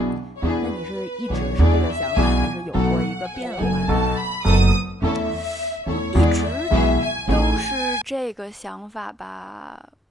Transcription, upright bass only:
0.42 E2
1.30 B1
1.59 E2
2.17 B1
2.75 B1
3.61 F#1
3.88 B1
4.46 F#1
5.02 E2
5.86 E2
6.15 E2
6.72 B1
7.28 A1

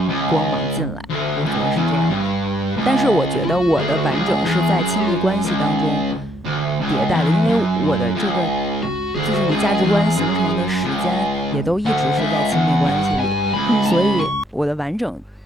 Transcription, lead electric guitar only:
3.44 F#4
3.79 G#4
3.97 F#4
4.13 G#4
4.47 G#4
8.83 F#4
9.15 G#4
9.33 F#4
9.49 G#4
9.84 G#4
11.86 F#5
12.18 E5
12.53 F#5
13.19 G#5
13.53 B5
13.87 B5
14.20 C#6

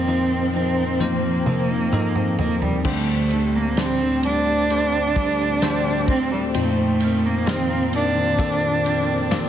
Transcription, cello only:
Already playing: C4
0.56 C4
1.02 A#3
2.40 A#3
2.63 G3
2.87 A3
3.56 A#3
3.79 C4
4.25 D4
6.10 C4
6.32 G3
6.55 A3
7.26 A#3
7.49 C4
7.95 D4

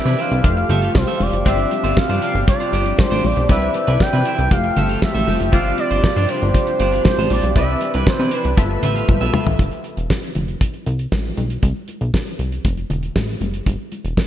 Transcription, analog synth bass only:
0.05 C3
0.31 C2
0.44 F1
0.69 G1
0.95 C2
1.20 F1
1.33 F#1
1.46 G1
1.84 G1
2.09 G2
2.34 G1
2.73 G1
3.11 A1
3.24 A#1
3.37 B1
3.49 C2
3.88 C2
4.13 C3
4.39 C2
4.51 F1
4.77 G1
5.15 A1
5.28 F1
5.40 F#1
5.53 G1
5.91 G1
6.16 G2
6.42 G1
6.80 G1
7.18 A1
7.31 A#1
7.43 B1
7.56 C2
7.94 C2
8.07 C3
8.19 C3
8.45 C2
8.57 G1
8.83 A1
9.08 G1
9.21 B1
9.46 A1
9.59 G1
9.97 E1
10.35 F1
10.86 C2
11.12 A1
11.37 B1
11.63 C2
12.01 B1
12.39 C2
12.65 F1
12.90 E1
13.16 A1
13.41 F#1
13.66 G1
14.04 E1

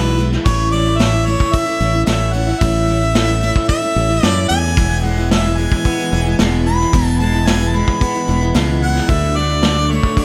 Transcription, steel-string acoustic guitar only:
Already playing: E2 B2 E3 G#3 B3 E4
0.17 E3 G#3 B3 E4
0.33 E3 G#3 B3 E4
0.45 A2 E3 A3 C#4 E4
0.73 E3 A3 C#4 E4
0.85 A3 C#4 E4
0.99 A2 E3 A3 C#4 E4
1.13 A3 C#4 E4
1.26 E3 A3 C#4 E4
1.66 A3 C#4 E4
1.80 E3 A3 C#4 E4
1.93 A3 C#4 E4
2.07 A2 E3 A3 C#4 E4
2.33 E3 A3 C#4 E4
2.47 A3 C#4 E4
2.61 A2 E3 A3 C#4 E4
2.87 E3 A3 C#4 E4
3.01 A3 C#4 E4
3.15 A2 E3 A3 C#4 E4
3.27 A3 C#4 E4
3.41 E3 A3 C#4 E4
3.82 A3 C#4 E4
3.96 E3 A3 C#4 E4
4.09 A3 C#4 E4
4.23 A2 E3 A3 C#4 E4
4.50 E3 A3 C#4 E4
4.77 E2 B2 E3 G#3 B3 E4
5.03 E3 G#3 B3 E4
5.17 E3 G#3 B3 E4
5.31 E2 B2 E3 G#3 B3 E4
5.45 E3 G#3 B3 E4
5.58 E3 G#3 B3 E4
5.99 E3 G#3 B3 E4
6.12 E3 G#3 B3 E4
6.25 E3 G#3 B3 E4
6.40 E2 B2 E3 G#3 B3 E4
6.66 E3 G#3 B3 E4
6.80 E3 G#3 B3 E4
6.93 E2 B2 E3 G#3 B3 E4
7.20 E3 G#3 B3 E4
7.33 E3 G#3 B3 E4
7.47 E2 B2 E3 G#3 B3 E4
7.61 E3 G#3 B3 E4
7.73 E3 G#3 B3 E4
8.14 E3 G#3 B3 E4
8.28 E3 G#3 B3 E4
8.41 E3 G#3 B3 E4
8.54 E2 B2 E3 G#3 B3 E4
8.82 E3 G#3 B3 E4
9.09 D3 A3 D4 F#4
9.37 D3 A3 D4 F#4
9.50 A3 D4 F#4
9.63 D3 A3 D4 F#4
9.78 A3 D4 F#4
9.92 D3 A3 D4 F#4

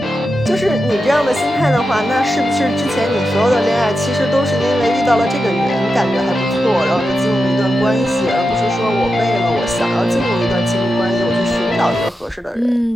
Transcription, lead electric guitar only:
0.02 C5
0.46 D5
0.90 D#5
1.36 F5
1.80 G5
2.23 F5
2.46 F5
2.68 D5
2.89 B4
3.33 B4
3.53 D5
4.84 F5
5.27 G5
5.69 E5
5.90 E5
6.14 D5
6.35 C5
6.78 C5
6.98 D5
7.88 C5
8.29 F5
8.70 G5
9.13 F5
9.36 F5
9.56 D5
9.79 C5
10.21 C5
10.41 D5
11.71 E5

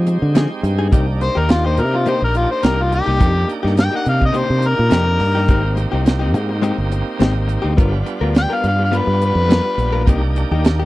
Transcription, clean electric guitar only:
0.07 muted clean electric guitar stroke
0.35 F3 C4 D#4 G#4
0.50 muted clean electric guitar stroke
0.63 muted clean electric guitar stroke
0.79 C4 D#4 G#4
0.92 C3 A#3 D#4 G4
1.08 muted clean electric guitar stroke
1.21 muted clean electric guitar stroke
1.35 A#3 D#4 G4
1.49 muted clean electric guitar stroke
1.65 A#3 D#4 G4
1.94 muted clean electric guitar stroke
2.06 C3 A#3 D#4 G4
2.22 muted clean electric guitar stroke
2.34 muted clean electric guitar stroke
2.63 C3 A#3 D#4 G4
2.79 muted clean electric guitar stroke
2.91 muted clean electric guitar stroke
3.06 A#3 D#4 G4
3.19 C3 A#3 D#4 G4
3.34 muted clean electric guitar stroke
3.48 muted clean electric guitar stroke
3.63 A#3 D#4 G4
3.76 muted clean electric guitar stroke
3.92 A#3 D#4 G4
4.21 muted clean electric guitar stroke
4.33 C3 A#3 D#4 G4
4.50 muted clean electric guitar stroke
4.62 muted clean electric guitar stroke
4.90 C3 A#3 D#4 G4
5.06 muted clean electric guitar stroke
5.20 muted clean electric guitar stroke
5.35 A#3 D#4 G4
5.48 G#3 C4 D#4 G4
5.64 muted clean electric guitar stroke
5.77 muted clean electric guitar stroke
5.92 C4 D#4 G4
6.05 muted clean electric guitar stroke
6.19 C4 D#4 G4
6.49 muted clean electric guitar stroke
6.62 G#3 C4 D#4 G4
6.78 muted clean electric guitar stroke
6.92 muted clean electric guitar stroke
7.20 G#3 C4 D#4 G4
7.35 muted clean electric guitar stroke
7.47 muted clean electric guitar stroke
7.62 C4 D#4 G4
7.77 G3 B3 F4 A#4
7.93 muted clean electric guitar stroke
8.05 muted clean electric guitar stroke
8.21 B3 F4 A#4
8.35 muted clean electric guitar stroke
8.50 B3 F4 A#4
8.79 muted clean electric guitar stroke
8.92 G3 B3 F4 A#4
9.22 muted clean electric guitar stroke
9.49 G3 B3 F4 A#4
9.65 muted clean electric guitar stroke
9.78 muted clean electric guitar stroke
9.93 B3 F4 A#4
10.07 C3 A#3 D#4 G4
10.23 muted clean electric guitar stroke
10.37 muted clean electric guitar stroke
10.52 A#3 D#4 G4
10.64 muted clean electric guitar stroke
10.79 D#4 G4

